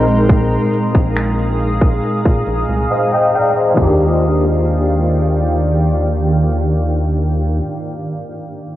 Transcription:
Already playing: A#1 A#2 G#3 C4 D#4 G#4 A#4 F5 A#5 D#6
0.08 closed hi-hat
0.29 kick, closed hi-hat
0.73 closed hi-hat
0.95 A#1, kick, closed hi-hat
1.16 finger snap, closed hi-hat
1.39 closed hi-hat
1.60 A#5, closed hi-hat
1.81 kick, closed hi-hat
2.04 closed hi-hat
2.25 A#2, kick, closed hi-hat
2.46 A#1, closed hi-hat
2.69 C2
2.91 C5 D#5 F5
3.12 D#5 G5
3.34 D5 F5 G5
3.56 C5 D#5
3.74 D#2 D#3 A#3 D4 D5 F5 G5, kick, floor tom, crash
3.80 F4 G4

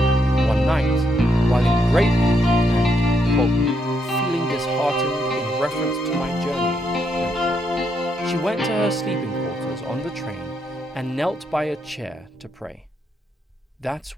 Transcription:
Already playing: C2 C3 C4 D#4 G4 C5 G5
0.38 C4
0.79 D#3
1.19 A#1 A#2 F4 D5 A#5
1.61 F4
2.02 D4
2.44 F4
2.85 D4
3.26 D3
3.64 C3 G4 D#5 C6
4.09 G4
4.50 C4
4.90 G4
5.31 C4
5.72 D#3
6.12 F2 A4 F5
6.53 F4
6.95 C4
7.35 F4
7.77 C4
8.18 F3
8.58 C3 D#3 G3 C4 D#4 C5 G5
8.62 G4

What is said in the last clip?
One night, while in great pain and quote, feeling disheartened in reference to my journeying. She went to her sleeping quarters on the train and knelt by a chair to pray. That's